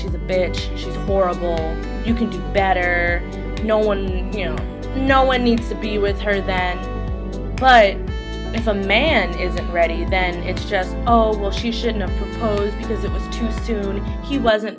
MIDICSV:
0, 0, Header, 1, 7, 480
1, 0, Start_track
1, 0, Tempo, 500000
1, 74, Time_signature, 4, 2, 24, 8
1, 13914, End_track
2, 0, Start_track
2, 0, Title_t, "Analog synth pad"
2, 0, Program_c, 0, 89
2, 0, Note_on_c, 0, 55, 78
2, 0, Note_on_c, 0, 64, 74
2, 188, Note_on_c, 0, 71, 83
2, 253, Note_on_c, 0, 78, 77
2, 416, Note_on_c, 0, 62, 79
2, 1237, Note_off_c, 0, 64, 0
2, 1525, Note_off_c, 0, 55, 0
2, 3723, Note_on_c, 0, 69, 79
2, 3870, Note_off_c, 0, 71, 0
2, 4529, Note_on_c, 0, 76, 82
2, 4672, Note_off_c, 0, 78, 0
2, 7750, Note_on_c, 0, 57, 87
2, 7956, Note_on_c, 0, 64, 87
2, 8492, Note_off_c, 0, 76, 0
2, 8781, Note_on_c, 0, 72, 73
2, 9113, Note_on_c, 0, 81, 84
2, 9304, Note_off_c, 0, 62, 0
2, 9645, Note_off_c, 0, 69, 0
2, 12247, Note_off_c, 0, 81, 0
2, 12259, Note_on_c, 0, 81, 99
2, 13914, Note_off_c, 0, 57, 0
2, 13914, Note_off_c, 0, 64, 0
2, 13914, Note_off_c, 0, 72, 0
2, 13914, Note_off_c, 0, 81, 0
2, 13914, End_track
3, 0, Start_track
3, 0, Title_t, "Synth arpeggio sound"
3, 0, Program_c, 1, 84
3, 199, Note_on_c, 1, 69, 78
3, 250, Note_off_c, 1, 69, 0
3, 317, Note_on_c, 1, 67, 75
3, 368, Note_off_c, 1, 67, 0
3, 555, Note_on_c, 1, 67, 80
3, 607, Note_off_c, 1, 67, 0
3, 673, Note_on_c, 1, 66, 95
3, 726, Note_off_c, 1, 66, 0
3, 913, Note_on_c, 1, 69, 74
3, 966, Note_off_c, 1, 69, 0
3, 1038, Note_on_c, 1, 67, 86
3, 1089, Note_off_c, 1, 67, 0
3, 1272, Note_on_c, 1, 67, 84
3, 1326, Note_off_c, 1, 67, 0
3, 1393, Note_on_c, 1, 66, 102
3, 1446, Note_off_c, 1, 66, 0
3, 1634, Note_on_c, 1, 69, 79
3, 1687, Note_off_c, 1, 69, 0
3, 1754, Note_on_c, 1, 67, 82
3, 1807, Note_off_c, 1, 67, 0
3, 1994, Note_on_c, 1, 67, 87
3, 2047, Note_off_c, 1, 67, 0
3, 2113, Note_on_c, 1, 66, 104
3, 2166, Note_off_c, 1, 66, 0
3, 2355, Note_on_c, 1, 69, 81
3, 2407, Note_off_c, 1, 69, 0
3, 2473, Note_on_c, 1, 67, 84
3, 2526, Note_off_c, 1, 67, 0
3, 2714, Note_on_c, 1, 67, 75
3, 2767, Note_off_c, 1, 67, 0
3, 2834, Note_on_c, 1, 66, 109
3, 2887, Note_off_c, 1, 66, 0
3, 3074, Note_on_c, 1, 69, 81
3, 3127, Note_off_c, 1, 69, 0
3, 3196, Note_on_c, 1, 67, 75
3, 3248, Note_off_c, 1, 67, 0
3, 3433, Note_on_c, 1, 67, 78
3, 3487, Note_off_c, 1, 67, 0
3, 3555, Note_on_c, 1, 66, 106
3, 3607, Note_off_c, 1, 66, 0
3, 3795, Note_on_c, 1, 69, 80
3, 3847, Note_off_c, 1, 69, 0
3, 3916, Note_on_c, 1, 67, 86
3, 3968, Note_off_c, 1, 67, 0
3, 4153, Note_on_c, 1, 67, 76
3, 4206, Note_off_c, 1, 67, 0
3, 4273, Note_on_c, 1, 66, 107
3, 4326, Note_off_c, 1, 66, 0
3, 4517, Note_on_c, 1, 69, 71
3, 4568, Note_off_c, 1, 69, 0
3, 4636, Note_on_c, 1, 67, 78
3, 4688, Note_off_c, 1, 67, 0
3, 4872, Note_on_c, 1, 67, 79
3, 4926, Note_off_c, 1, 67, 0
3, 4991, Note_on_c, 1, 66, 109
3, 5045, Note_off_c, 1, 66, 0
3, 5234, Note_on_c, 1, 69, 73
3, 5287, Note_off_c, 1, 69, 0
3, 5351, Note_on_c, 1, 67, 82
3, 5406, Note_off_c, 1, 67, 0
3, 5592, Note_on_c, 1, 67, 80
3, 5646, Note_off_c, 1, 67, 0
3, 5716, Note_on_c, 1, 66, 91
3, 5768, Note_off_c, 1, 66, 0
3, 5956, Note_on_c, 1, 69, 78
3, 6008, Note_off_c, 1, 69, 0
3, 6072, Note_on_c, 1, 67, 73
3, 6126, Note_off_c, 1, 67, 0
3, 6312, Note_on_c, 1, 67, 82
3, 6366, Note_off_c, 1, 67, 0
3, 6432, Note_on_c, 1, 66, 98
3, 6486, Note_off_c, 1, 66, 0
3, 6671, Note_on_c, 1, 69, 75
3, 6725, Note_off_c, 1, 69, 0
3, 6793, Note_on_c, 1, 67, 82
3, 6846, Note_off_c, 1, 67, 0
3, 7032, Note_on_c, 1, 67, 101
3, 7065, Note_off_c, 1, 67, 0
3, 7154, Note_on_c, 1, 67, 94
3, 7207, Note_off_c, 1, 67, 0
3, 7274, Note_on_c, 1, 67, 79
3, 7327, Note_off_c, 1, 67, 0
3, 7396, Note_on_c, 1, 67, 77
3, 7448, Note_off_c, 1, 67, 0
3, 7514, Note_on_c, 1, 67, 79
3, 7593, Note_off_c, 1, 67, 0
3, 7630, Note_on_c, 1, 66, 95
3, 7685, Note_off_c, 1, 66, 0
3, 7751, Note_on_c, 1, 67, 80
3, 7805, Note_off_c, 1, 67, 0
3, 7997, Note_on_c, 1, 67, 73
3, 8048, Note_off_c, 1, 67, 0
3, 8117, Note_on_c, 1, 66, 113
3, 8168, Note_off_c, 1, 66, 0
3, 8355, Note_on_c, 1, 69, 79
3, 8407, Note_off_c, 1, 69, 0
3, 8474, Note_on_c, 1, 67, 75
3, 8527, Note_off_c, 1, 67, 0
3, 8711, Note_on_c, 1, 67, 79
3, 8765, Note_off_c, 1, 67, 0
3, 8830, Note_on_c, 1, 66, 110
3, 8885, Note_off_c, 1, 66, 0
3, 9071, Note_on_c, 1, 69, 77
3, 9125, Note_off_c, 1, 69, 0
3, 9192, Note_on_c, 1, 67, 86
3, 9246, Note_off_c, 1, 67, 0
3, 9432, Note_on_c, 1, 67, 82
3, 9486, Note_off_c, 1, 67, 0
3, 9554, Note_on_c, 1, 66, 99
3, 9607, Note_off_c, 1, 66, 0
3, 9793, Note_on_c, 1, 69, 78
3, 9846, Note_off_c, 1, 69, 0
3, 9911, Note_on_c, 1, 67, 72
3, 9965, Note_off_c, 1, 67, 0
3, 10152, Note_on_c, 1, 67, 86
3, 10206, Note_off_c, 1, 67, 0
3, 10270, Note_on_c, 1, 66, 98
3, 10325, Note_off_c, 1, 66, 0
3, 10511, Note_on_c, 1, 69, 79
3, 10565, Note_off_c, 1, 69, 0
3, 10629, Note_on_c, 1, 67, 85
3, 10685, Note_off_c, 1, 67, 0
3, 10871, Note_on_c, 1, 67, 84
3, 10925, Note_off_c, 1, 67, 0
3, 10994, Note_on_c, 1, 66, 107
3, 11047, Note_off_c, 1, 66, 0
3, 11232, Note_on_c, 1, 69, 82
3, 11286, Note_off_c, 1, 69, 0
3, 11353, Note_on_c, 1, 67, 80
3, 11406, Note_off_c, 1, 67, 0
3, 11596, Note_on_c, 1, 67, 89
3, 11648, Note_off_c, 1, 67, 0
3, 11714, Note_on_c, 1, 66, 104
3, 11767, Note_off_c, 1, 66, 0
3, 11956, Note_on_c, 1, 69, 77
3, 12008, Note_off_c, 1, 69, 0
3, 12078, Note_on_c, 1, 67, 83
3, 12129, Note_off_c, 1, 67, 0
3, 12315, Note_on_c, 1, 67, 84
3, 12367, Note_off_c, 1, 67, 0
3, 12435, Note_on_c, 1, 66, 100
3, 12487, Note_off_c, 1, 66, 0
3, 12672, Note_on_c, 1, 69, 80
3, 12726, Note_off_c, 1, 69, 0
3, 12792, Note_on_c, 1, 67, 81
3, 12846, Note_off_c, 1, 67, 0
3, 13032, Note_on_c, 1, 67, 82
3, 13086, Note_off_c, 1, 67, 0
3, 13150, Note_on_c, 1, 66, 107
3, 13205, Note_off_c, 1, 66, 0
3, 13391, Note_on_c, 1, 69, 77
3, 13445, Note_off_c, 1, 69, 0
3, 13512, Note_on_c, 1, 67, 83
3, 13566, Note_off_c, 1, 67, 0
3, 13751, Note_on_c, 1, 67, 76
3, 13805, Note_off_c, 1, 67, 0
3, 13866, Note_on_c, 1, 66, 105
3, 13914, Note_off_c, 1, 66, 0
3, 13914, End_track
4, 0, Start_track
4, 0, Title_t, "Cello"
4, 0, Program_c, 2, 42
4, 80, Note_on_c, 2, 62, 83
4, 800, Note_on_c, 2, 66, 95
4, 814, Note_off_c, 2, 62, 0
4, 1028, Note_off_c, 2, 66, 0
4, 1034, Note_on_c, 2, 66, 101
4, 1396, Note_on_c, 2, 67, 112
4, 1410, Note_off_c, 2, 66, 0
4, 1762, Note_on_c, 2, 69, 102
4, 1776, Note_off_c, 2, 67, 0
4, 1998, Note_on_c, 2, 66, 107
4, 2013, Note_off_c, 2, 69, 0
4, 2480, Note_on_c, 2, 64, 92
4, 2495, Note_off_c, 2, 66, 0
4, 2948, Note_off_c, 2, 64, 0
4, 2954, Note_on_c, 2, 62, 83
4, 3636, Note_off_c, 2, 62, 0
4, 3918, Note_on_c, 2, 59, 89
4, 4640, Note_on_c, 2, 62, 90
4, 4654, Note_off_c, 2, 59, 0
4, 4868, Note_off_c, 2, 62, 0
4, 4874, Note_on_c, 2, 62, 99
4, 5097, Note_off_c, 2, 62, 0
4, 5120, Note_on_c, 2, 59, 96
4, 5354, Note_on_c, 2, 64, 106
4, 5368, Note_off_c, 2, 59, 0
4, 5590, Note_on_c, 2, 62, 95
4, 5604, Note_off_c, 2, 64, 0
4, 5832, Note_on_c, 2, 66, 105
4, 5846, Note_off_c, 2, 62, 0
4, 7273, Note_off_c, 2, 66, 0
4, 7759, Note_on_c, 2, 69, 107
4, 8371, Note_off_c, 2, 69, 0
4, 8406, Note_on_c, 2, 67, 76
4, 8482, Note_on_c, 2, 66, 109
4, 8497, Note_off_c, 2, 67, 0
4, 9441, Note_on_c, 2, 64, 95
4, 9455, Note_off_c, 2, 66, 0
4, 9919, Note_on_c, 2, 62, 96
4, 9933, Note_off_c, 2, 64, 0
4, 10396, Note_on_c, 2, 60, 87
4, 10410, Note_off_c, 2, 62, 0
4, 11355, Note_off_c, 2, 60, 0
4, 11593, Note_on_c, 2, 69, 114
4, 12317, Note_on_c, 2, 66, 108
4, 12331, Note_off_c, 2, 69, 0
4, 13279, Note_on_c, 2, 64, 92
4, 13294, Note_off_c, 2, 66, 0
4, 13758, Note_on_c, 2, 67, 101
4, 13773, Note_off_c, 2, 64, 0
4, 13914, Note_off_c, 2, 67, 0
4, 13914, End_track
5, 0, Start_track
5, 0, Title_t, "Felt piano"
5, 0, Program_c, 3, 0
5, 0, Control_c, 3, 64, 127
5, 85, Control_c, 3, 64, 0
5, 198, Note_on_c, 3, 54, 73
5, 227, Control_c, 3, 64, 127
5, 264, Note_off_c, 3, 54, 0
5, 320, Note_on_c, 3, 55, 74
5, 431, Note_off_c, 3, 55, 0
5, 437, Note_on_c, 3, 59, 101
5, 549, Note_off_c, 3, 59, 0
5, 678, Note_on_c, 3, 62, 77
5, 744, Note_off_c, 3, 62, 0
5, 793, Note_on_c, 3, 59, 95
5, 907, Note_off_c, 3, 59, 0
5, 913, Note_on_c, 3, 55, 79
5, 1027, Note_off_c, 3, 55, 0
5, 1154, Note_on_c, 3, 54, 75
5, 1222, Note_off_c, 3, 54, 0
5, 1274, Note_on_c, 3, 55, 76
5, 1388, Note_off_c, 3, 55, 0
5, 1392, Note_on_c, 3, 59, 105
5, 1507, Note_off_c, 3, 59, 0
5, 1633, Note_on_c, 3, 62, 74
5, 1702, Note_off_c, 3, 62, 0
5, 1750, Note_on_c, 3, 59, 92
5, 1866, Note_off_c, 3, 59, 0
5, 1871, Note_on_c, 3, 55, 79
5, 1986, Note_off_c, 3, 55, 0
5, 2108, Note_on_c, 3, 54, 81
5, 2179, Note_off_c, 3, 54, 0
5, 2230, Note_on_c, 3, 55, 75
5, 2346, Note_off_c, 3, 55, 0
5, 2347, Note_on_c, 3, 59, 94
5, 2465, Note_off_c, 3, 59, 0
5, 2588, Note_on_c, 3, 62, 79
5, 2659, Note_off_c, 3, 62, 0
5, 2707, Note_on_c, 3, 59, 108
5, 2824, Note_off_c, 3, 59, 0
5, 2830, Note_on_c, 3, 55, 80
5, 2946, Note_off_c, 3, 55, 0
5, 3070, Note_on_c, 3, 54, 79
5, 3140, Note_off_c, 3, 54, 0
5, 3187, Note_on_c, 3, 55, 77
5, 3304, Note_off_c, 3, 55, 0
5, 3310, Note_on_c, 3, 59, 101
5, 3426, Note_off_c, 3, 59, 0
5, 3549, Note_on_c, 3, 62, 81
5, 3620, Note_off_c, 3, 62, 0
5, 3672, Note_on_c, 3, 59, 93
5, 3787, Note_off_c, 3, 59, 0
5, 3794, Note_on_c, 3, 55, 88
5, 3908, Note_off_c, 3, 55, 0
5, 4030, Note_on_c, 3, 54, 82
5, 4100, Note_off_c, 3, 54, 0
5, 4150, Note_on_c, 3, 55, 76
5, 4266, Note_off_c, 3, 55, 0
5, 4272, Note_on_c, 3, 59, 96
5, 4387, Note_off_c, 3, 59, 0
5, 4513, Note_on_c, 3, 62, 78
5, 4582, Note_off_c, 3, 62, 0
5, 4632, Note_on_c, 3, 59, 105
5, 4747, Note_off_c, 3, 59, 0
5, 4750, Note_on_c, 3, 55, 80
5, 4866, Note_off_c, 3, 55, 0
5, 4992, Note_on_c, 3, 54, 74
5, 5061, Note_off_c, 3, 54, 0
5, 5115, Note_on_c, 3, 55, 76
5, 5228, Note_off_c, 3, 55, 0
5, 5229, Note_on_c, 3, 59, 102
5, 5345, Note_off_c, 3, 59, 0
5, 5475, Note_on_c, 3, 62, 81
5, 5543, Note_off_c, 3, 62, 0
5, 5592, Note_on_c, 3, 59, 97
5, 5707, Note_off_c, 3, 59, 0
5, 5715, Note_on_c, 3, 55, 84
5, 5829, Note_off_c, 3, 55, 0
5, 5957, Note_on_c, 3, 54, 74
5, 6024, Note_off_c, 3, 54, 0
5, 6075, Note_on_c, 3, 55, 76
5, 6188, Note_off_c, 3, 55, 0
5, 6193, Note_on_c, 3, 59, 90
5, 6307, Note_off_c, 3, 59, 0
5, 6436, Note_on_c, 3, 62, 79
5, 6503, Note_off_c, 3, 62, 0
5, 6553, Note_on_c, 3, 59, 102
5, 6668, Note_off_c, 3, 59, 0
5, 6675, Note_on_c, 3, 55, 74
5, 6788, Note_off_c, 3, 55, 0
5, 6915, Note_on_c, 3, 54, 77
5, 6983, Note_off_c, 3, 54, 0
5, 7033, Note_on_c, 3, 59, 97
5, 7143, Note_off_c, 3, 59, 0
5, 7157, Note_on_c, 3, 59, 72
5, 7270, Note_off_c, 3, 59, 0
5, 7276, Note_on_c, 3, 66, 79
5, 7389, Note_off_c, 3, 66, 0
5, 7397, Note_on_c, 3, 54, 71
5, 7509, Note_off_c, 3, 54, 0
5, 7519, Note_on_c, 3, 66, 96
5, 7622, Note_off_c, 3, 66, 0
5, 7637, Note_on_c, 3, 66, 84
5, 7704, Note_off_c, 3, 66, 0
5, 7765, Control_c, 3, 64, 0
5, 7876, Note_on_c, 3, 52, 77
5, 7930, Control_c, 3, 64, 127
5, 7944, Note_off_c, 3, 52, 0
5, 8113, Note_on_c, 3, 57, 98
5, 8227, Note_off_c, 3, 57, 0
5, 8237, Note_on_c, 3, 55, 84
5, 8350, Note_off_c, 3, 55, 0
5, 8353, Note_on_c, 3, 60, 79
5, 8422, Note_off_c, 3, 60, 0
5, 8477, Note_on_c, 3, 57, 102
5, 8589, Note_off_c, 3, 57, 0
5, 8595, Note_on_c, 3, 55, 73
5, 8709, Note_off_c, 3, 55, 0
5, 8836, Note_on_c, 3, 52, 73
5, 8903, Note_off_c, 3, 52, 0
5, 9079, Note_on_c, 3, 57, 103
5, 9190, Note_off_c, 3, 57, 0
5, 9197, Note_on_c, 3, 55, 75
5, 9309, Note_off_c, 3, 55, 0
5, 9313, Note_on_c, 3, 60, 79
5, 9382, Note_off_c, 3, 60, 0
5, 9439, Note_on_c, 3, 57, 93
5, 9550, Note_off_c, 3, 57, 0
5, 9555, Note_on_c, 3, 55, 85
5, 9669, Note_off_c, 3, 55, 0
5, 9793, Note_on_c, 3, 52, 80
5, 9862, Note_off_c, 3, 52, 0
5, 10031, Note_on_c, 3, 57, 99
5, 10146, Note_off_c, 3, 57, 0
5, 10158, Note_on_c, 3, 55, 84
5, 10270, Note_off_c, 3, 55, 0
5, 10274, Note_on_c, 3, 60, 78
5, 10342, Note_off_c, 3, 60, 0
5, 10396, Note_on_c, 3, 57, 105
5, 10509, Note_off_c, 3, 57, 0
5, 10516, Note_on_c, 3, 55, 76
5, 10629, Note_off_c, 3, 55, 0
5, 10754, Note_on_c, 3, 52, 76
5, 10822, Note_off_c, 3, 52, 0
5, 10994, Note_on_c, 3, 57, 103
5, 11108, Note_off_c, 3, 57, 0
5, 11111, Note_on_c, 3, 55, 80
5, 11226, Note_off_c, 3, 55, 0
5, 11230, Note_on_c, 3, 60, 78
5, 11300, Note_off_c, 3, 60, 0
5, 11350, Note_on_c, 3, 57, 99
5, 11466, Note_off_c, 3, 57, 0
5, 11471, Note_on_c, 3, 55, 86
5, 11586, Note_off_c, 3, 55, 0
5, 11710, Note_on_c, 3, 52, 80
5, 11780, Note_off_c, 3, 52, 0
5, 11951, Note_on_c, 3, 57, 98
5, 12066, Note_off_c, 3, 57, 0
5, 12070, Note_on_c, 3, 55, 86
5, 12186, Note_off_c, 3, 55, 0
5, 12195, Note_on_c, 3, 60, 79
5, 12263, Note_off_c, 3, 60, 0
5, 12317, Note_on_c, 3, 57, 109
5, 12429, Note_off_c, 3, 57, 0
5, 12434, Note_on_c, 3, 55, 76
5, 12548, Note_off_c, 3, 55, 0
5, 12674, Note_on_c, 3, 52, 78
5, 12742, Note_off_c, 3, 52, 0
5, 12914, Note_on_c, 3, 57, 105
5, 13028, Note_off_c, 3, 57, 0
5, 13031, Note_on_c, 3, 55, 80
5, 13146, Note_off_c, 3, 55, 0
5, 13155, Note_on_c, 3, 60, 80
5, 13223, Note_off_c, 3, 60, 0
5, 13274, Note_on_c, 3, 57, 96
5, 13388, Note_off_c, 3, 57, 0
5, 13392, Note_on_c, 3, 55, 89
5, 13507, Note_off_c, 3, 55, 0
5, 13638, Note_on_c, 3, 52, 77
5, 13704, Note_off_c, 3, 52, 0
5, 13875, Note_on_c, 3, 57, 98
5, 13914, Note_off_c, 3, 57, 0
5, 13914, End_track
6, 0, Start_track
6, 0, Title_t, "Detuned saw bass"
6, 0, Program_c, 4, 39
6, 75, Note_on_c, 4, 31, 88
6, 7730, Note_off_c, 4, 31, 0
6, 7754, Note_on_c, 4, 33, 85
6, 13914, Note_off_c, 4, 33, 0
6, 13914, End_track
7, 0, Start_track
7, 0, Title_t, "Drums"
7, 76, Note_on_c, 9, 36, 107
7, 172, Note_off_c, 9, 36, 0
7, 310, Note_on_c, 9, 82, 63
7, 406, Note_off_c, 9, 82, 0
7, 553, Note_on_c, 9, 26, 88
7, 555, Note_on_c, 9, 36, 106
7, 649, Note_off_c, 9, 26, 0
7, 651, Note_off_c, 9, 36, 0
7, 793, Note_on_c, 9, 82, 61
7, 889, Note_off_c, 9, 82, 0
7, 1035, Note_on_c, 9, 36, 106
7, 1131, Note_off_c, 9, 36, 0
7, 1274, Note_on_c, 9, 82, 63
7, 1370, Note_off_c, 9, 82, 0
7, 1512, Note_on_c, 9, 26, 86
7, 1514, Note_on_c, 9, 36, 98
7, 1608, Note_off_c, 9, 26, 0
7, 1610, Note_off_c, 9, 36, 0
7, 1751, Note_on_c, 9, 82, 60
7, 1847, Note_off_c, 9, 82, 0
7, 1994, Note_on_c, 9, 36, 105
7, 2090, Note_off_c, 9, 36, 0
7, 2232, Note_on_c, 9, 82, 63
7, 2328, Note_off_c, 9, 82, 0
7, 2472, Note_on_c, 9, 26, 85
7, 2474, Note_on_c, 9, 36, 107
7, 2568, Note_off_c, 9, 26, 0
7, 2570, Note_off_c, 9, 36, 0
7, 2712, Note_on_c, 9, 82, 63
7, 2808, Note_off_c, 9, 82, 0
7, 2954, Note_on_c, 9, 36, 99
7, 3050, Note_off_c, 9, 36, 0
7, 3190, Note_on_c, 9, 82, 63
7, 3286, Note_off_c, 9, 82, 0
7, 3430, Note_on_c, 9, 26, 90
7, 3434, Note_on_c, 9, 36, 102
7, 3526, Note_off_c, 9, 26, 0
7, 3530, Note_off_c, 9, 36, 0
7, 3671, Note_on_c, 9, 82, 59
7, 3767, Note_off_c, 9, 82, 0
7, 3914, Note_on_c, 9, 36, 101
7, 4010, Note_off_c, 9, 36, 0
7, 4152, Note_on_c, 9, 82, 58
7, 4248, Note_off_c, 9, 82, 0
7, 4393, Note_on_c, 9, 26, 89
7, 4395, Note_on_c, 9, 36, 103
7, 4489, Note_off_c, 9, 26, 0
7, 4491, Note_off_c, 9, 36, 0
7, 4634, Note_on_c, 9, 82, 60
7, 4730, Note_off_c, 9, 82, 0
7, 4875, Note_on_c, 9, 36, 101
7, 4971, Note_off_c, 9, 36, 0
7, 5113, Note_on_c, 9, 82, 62
7, 5209, Note_off_c, 9, 82, 0
7, 5354, Note_on_c, 9, 26, 88
7, 5355, Note_on_c, 9, 36, 98
7, 5450, Note_off_c, 9, 26, 0
7, 5451, Note_off_c, 9, 36, 0
7, 5597, Note_on_c, 9, 82, 57
7, 5693, Note_off_c, 9, 82, 0
7, 5835, Note_on_c, 9, 36, 107
7, 5931, Note_off_c, 9, 36, 0
7, 6076, Note_on_c, 9, 82, 58
7, 6172, Note_off_c, 9, 82, 0
7, 6314, Note_on_c, 9, 36, 98
7, 6316, Note_on_c, 9, 26, 93
7, 6410, Note_off_c, 9, 36, 0
7, 6412, Note_off_c, 9, 26, 0
7, 6557, Note_on_c, 9, 82, 61
7, 6653, Note_off_c, 9, 82, 0
7, 6794, Note_on_c, 9, 36, 100
7, 6890, Note_off_c, 9, 36, 0
7, 7035, Note_on_c, 9, 82, 63
7, 7131, Note_off_c, 9, 82, 0
7, 7274, Note_on_c, 9, 26, 86
7, 7274, Note_on_c, 9, 36, 106
7, 7370, Note_off_c, 9, 26, 0
7, 7370, Note_off_c, 9, 36, 0
7, 7514, Note_on_c, 9, 82, 61
7, 7610, Note_off_c, 9, 82, 0
7, 7753, Note_on_c, 9, 36, 104
7, 7849, Note_off_c, 9, 36, 0
7, 7994, Note_on_c, 9, 82, 62
7, 8090, Note_off_c, 9, 82, 0
7, 8233, Note_on_c, 9, 26, 97
7, 8233, Note_on_c, 9, 36, 103
7, 8329, Note_off_c, 9, 26, 0
7, 8329, Note_off_c, 9, 36, 0
7, 8474, Note_on_c, 9, 82, 58
7, 8570, Note_off_c, 9, 82, 0
7, 8714, Note_on_c, 9, 36, 105
7, 8810, Note_off_c, 9, 36, 0
7, 8952, Note_on_c, 9, 82, 65
7, 9048, Note_off_c, 9, 82, 0
7, 9192, Note_on_c, 9, 26, 101
7, 9194, Note_on_c, 9, 36, 104
7, 9288, Note_off_c, 9, 26, 0
7, 9290, Note_off_c, 9, 36, 0
7, 9431, Note_on_c, 9, 82, 64
7, 9527, Note_off_c, 9, 82, 0
7, 9674, Note_on_c, 9, 36, 109
7, 9770, Note_off_c, 9, 36, 0
7, 9911, Note_on_c, 9, 82, 65
7, 10007, Note_off_c, 9, 82, 0
7, 10150, Note_on_c, 9, 26, 95
7, 10154, Note_on_c, 9, 36, 107
7, 10246, Note_off_c, 9, 26, 0
7, 10250, Note_off_c, 9, 36, 0
7, 10392, Note_on_c, 9, 82, 66
7, 10488, Note_off_c, 9, 82, 0
7, 10633, Note_on_c, 9, 36, 111
7, 10729, Note_off_c, 9, 36, 0
7, 10872, Note_on_c, 9, 82, 66
7, 10968, Note_off_c, 9, 82, 0
7, 11110, Note_on_c, 9, 26, 97
7, 11112, Note_on_c, 9, 36, 108
7, 11206, Note_off_c, 9, 26, 0
7, 11208, Note_off_c, 9, 36, 0
7, 11353, Note_on_c, 9, 82, 64
7, 11449, Note_off_c, 9, 82, 0
7, 11592, Note_on_c, 9, 36, 116
7, 11688, Note_off_c, 9, 36, 0
7, 11831, Note_on_c, 9, 82, 69
7, 11927, Note_off_c, 9, 82, 0
7, 12072, Note_on_c, 9, 26, 90
7, 12072, Note_on_c, 9, 36, 116
7, 12168, Note_off_c, 9, 26, 0
7, 12168, Note_off_c, 9, 36, 0
7, 12314, Note_on_c, 9, 82, 68
7, 12410, Note_off_c, 9, 82, 0
7, 12552, Note_on_c, 9, 36, 117
7, 12648, Note_off_c, 9, 36, 0
7, 12795, Note_on_c, 9, 82, 72
7, 12891, Note_off_c, 9, 82, 0
7, 13032, Note_on_c, 9, 36, 120
7, 13034, Note_on_c, 9, 26, 93
7, 13128, Note_off_c, 9, 36, 0
7, 13130, Note_off_c, 9, 26, 0
7, 13276, Note_on_c, 9, 82, 65
7, 13372, Note_off_c, 9, 82, 0
7, 13513, Note_on_c, 9, 36, 105
7, 13609, Note_off_c, 9, 36, 0
7, 13752, Note_on_c, 9, 82, 67
7, 13848, Note_off_c, 9, 82, 0
7, 13914, End_track
0, 0, End_of_file